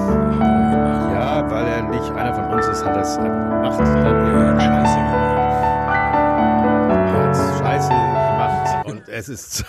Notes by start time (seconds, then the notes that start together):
0.08 D2 A4
0.41 A2 F#5
0.72 D4 A4
1.01 E4
1.32 D4
1.60 E4
1.90 A4
2.20 F#5
2.52 A4 D6 E6
2.58 A6
2.86 D4 F#5
3.18 A2 A4
3.51 D4 E4
3.79 D2 B4
4.06 A2 A4
4.34 A2 D4
4.59 F#5
4.85 A5
5.13 B4
5.37 F#5
5.63 A5
5.88 G5 D6 F#6
5.94 B6
6.13 D4 A5
6.38 A2 F#5
6.64 D4 B4
6.89 F#2 E5
7.13 C#3 A4
7.39 C#3
7.65 F#5
7.91 A5
8.15 E5
8.40 F#5
8.66 A5